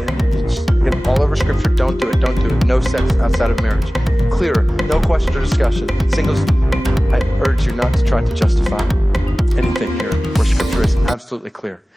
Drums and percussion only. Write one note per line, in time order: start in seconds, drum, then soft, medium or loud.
0.08 cross-stick medium
0.08 low conga loud
0.20 kick loud
0.31 muted conga soft
0.31 djembe tone medium
0.31 high conga medium
0.31 low conga medium
0.57 djembe tone medium
0.68 kick loud
0.68 muted conga soft
0.68 high conga medium
0.91 cross-stick medium
0.91 djembe tone medium
0.91 high conga medium
1.05 djembe slap medium
1.05 muted conga soft
1.05 high conga medium
1.16 kick loud
1.16 djembe tone medium
1.40 cross-stick medium
1.40 muted conga soft
1.40 high conga medium
1.40 djembe bass medium
1.40 low conga medium
1.53 djembe tone medium
1.65 kick loud
1.77 djembe slap medium
1.77 djembe tone medium
1.88 muted conga soft
1.88 high conga medium
2.02 cross-stick medium
2.13 kick loud
2.13 djembe tone medium
2.26 cross-stick medium
2.26 muted conga soft
2.37 high conga loud
2.37 djembe tone medium
2.37 low conga medium
2.50 low conga medium
2.61 kick loud
2.61 muted conga soft
2.61 high conga medium
2.61 djembe tone medium
2.85 cross-stick medium
2.85 high conga medium
2.85 djembe tone medium
2.98 djembe slap loud
2.98 muted conga soft
3.10 kick loud
3.23 djembe tone medium
3.33 cross-stick medium
3.33 muted conga soft
3.33 high conga medium
3.33 djembe bass medium
3.46 djembe tone medium
3.58 kick loud
3.58 cross-stick medium
3.58 high conga medium
3.58 djembe bass medium
3.71 djembe slap medium
3.71 low conga medium
3.82 djembe slap medium
3.82 muted conga soft
3.82 djembe tone medium
3.95 cross-stick medium
3.95 low conga loud
4.06 kick loud
4.06 djembe tone medium
4.19 muted conga soft
4.19 high conga medium
4.19 low conga medium
4.44 djembe tone medium
4.54 kick loud
4.54 muted conga medium
4.54 high conga medium
4.69 djembe tone medium
4.79 cross-stick medium
4.79 high conga medium
4.91 djembe slap medium
4.91 muted conga soft
4.91 high conga soft
5.03 kick loud
5.03 djembe tone medium
5.27 cross-stick medium
5.27 muted conga soft
5.27 djembe tone medium
5.27 high conga medium
5.27 low conga medium
5.27 djembe bass medium
5.52 kick loud
5.64 djembe slap medium
5.64 djembe tone medium
5.76 muted conga soft
5.76 high conga medium
5.88 cross-stick medium
5.88 djembe tone medium
6.00 kick loud
6.13 cross-stick medium
6.13 muted conga soft
6.24 djembe tone medium
6.24 high conga loud
6.24 low conga medium
6.37 low conga medium
6.47 kick loud
6.47 muted conga soft
6.47 high conga medium
6.47 djembe tone medium
6.72 cross-stick medium
6.72 high conga medium
6.85 muted conga soft
6.85 djembe slap medium
6.85 djembe tone medium
6.97 kick loud
7.10 djembe tone medium
7.21 cross-stick medium
7.21 muted conga soft
7.21 high conga medium
7.21 djembe bass medium
7.45 kick loud
7.45 cross-stick medium
7.45 djembe tone medium
7.45 high conga medium
7.45 djembe bass medium
7.58 djembe slap medium
7.58 low conga medium
7.69 djembe slap medium
7.69 muted conga soft
7.69 djembe tone medium
7.82 cross-stick medium
7.82 low conga loud
7.94 kick loud
8.06 muted conga soft
8.06 djembe tone medium
8.06 high conga medium
8.06 low conga medium
8.31 djembe tone medium
8.42 kick loud
8.42 muted conga medium
8.42 high conga medium
8.66 cross-stick medium
8.66 djembe tone medium
8.66 high conga medium
8.79 djembe slap loud
8.79 muted conga soft
8.79 high conga medium
8.90 kick loud
8.90 djembe tone medium
9.15 cross-stick medium
9.15 muted conga medium
9.15 high conga medium
9.15 djembe bass medium
9.15 low conga medium
9.28 djembe tone medium
9.39 kick loud
9.51 djembe slap medium
9.51 djembe tone medium
9.64 muted conga soft
9.64 high conga medium
9.76 cross-stick medium
9.87 djembe tone medium
10.00 cross-stick medium
10.00 muted conga soft
10.12 djembe slap medium
10.12 high conga medium
10.12 djembe tone medium
10.12 low conga loud
10.25 low conga medium
10.36 kick loud
10.36 crash medium
10.36 tambourine soft
10.36 muted conga medium
10.36 high conga medium
10.36 djembe tone medium
10.60 cross-stick medium
10.60 tambourine medium
10.60 djembe tone medium
10.60 high conga medium
10.73 tambourine soft
10.73 djembe slap loud
10.73 muted conga soft
10.84 kick loud
10.84 tambourine soft
10.97 djembe tone medium
11.08 cross-stick medium
11.08 tambourine medium
11.08 muted conga soft
11.08 high conga medium
11.08 djembe bass medium